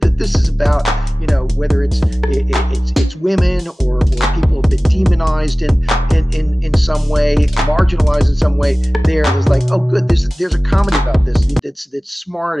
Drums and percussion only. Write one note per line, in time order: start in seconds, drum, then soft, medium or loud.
0.03 kick loud
0.03 closed hi-hat medium
0.24 open hi-hat medium
0.35 kick medium
0.45 closed hi-hat medium
0.65 kick medium
0.65 closed hi-hat medium
0.72 closed hi-hat soft
0.80 closed hi-hat soft
0.86 clap loud
0.86 closed hi-hat medium
1.07 closed hi-hat medium
1.28 kick loud
1.28 closed hi-hat medium
1.50 closed hi-hat medium
1.70 kick loud
1.70 closed hi-hat medium
1.91 open hi-hat medium
2.03 kick medium
2.12 closed hi-hat medium
2.23 cross-stick loud
2.33 closed hi-hat medium
2.54 clap loud
2.54 closed hi-hat medium
2.75 closed hi-hat medium
2.96 kick loud
2.96 snare medium
3.38 kick loud
3.38 closed hi-hat medium
3.59 open hi-hat medium
3.80 closed hi-hat medium
4.01 kick medium
4.01 closed hi-hat soft
4.07 closed hi-hat soft
4.12 closed hi-hat medium
4.17 closed hi-hat medium
4.22 clap loud
4.22 closed hi-hat medium
4.43 kick loud
4.64 kick loud
4.64 closed hi-hat medium
4.71 closed hi-hat medium
4.78 closed hi-hat medium
4.85 kick loud
4.85 closed hi-hat medium
5.06 kick loud
5.06 closed hi-hat medium
5.27 closed hi-hat medium
5.48 closed hi-hat medium
5.69 kick medium
5.69 closed hi-hat medium
5.90 clap loud
5.90 closed hi-hat medium
6.10 kick loud
6.10 closed hi-hat medium
6.32 closed hi-hat medium
6.74 kick loud
6.74 closed hi-hat medium
6.95 open hi-hat medium
7.16 closed hi-hat medium
7.37 kick medium
7.37 closed hi-hat soft
7.42 closed hi-hat soft
7.48 closed hi-hat medium
7.53 closed hi-hat medium
7.58 clap loud
7.58 closed hi-hat medium
7.79 kick loud
8.00 kick loud
8.00 closed hi-hat medium
8.07 closed hi-hat medium
8.14 closed hi-hat medium
8.21 kick loud
8.21 closed hi-hat medium
8.42 kick loud
8.42 closed hi-hat medium
8.63 open hi-hat medium
8.84 closed hi-hat medium
8.95 cross-stick loud
9.05 kick medium
9.05 closed hi-hat medium
9.25 clap loud
9.25 closed hi-hat medium
9.47 kick loud
9.47 closed hi-hat medium
9.54 closed hi-hat medium
9.61 closed hi-hat medium
9.68 closed hi-hat medium
10.10 kick loud
10.10 closed hi-hat medium
10.31 open hi-hat medium
10.52 closed hi-hat medium
10.72 kick medium
10.72 closed hi-hat soft
10.78 closed hi-hat soft
10.84 closed hi-hat medium
10.89 closed hi-hat medium
10.93 clap loud
10.93 closed hi-hat medium
11.14 kick loud
11.35 kick loud
11.35 closed hi-hat medium
11.42 closed hi-hat medium
11.49 closed hi-hat medium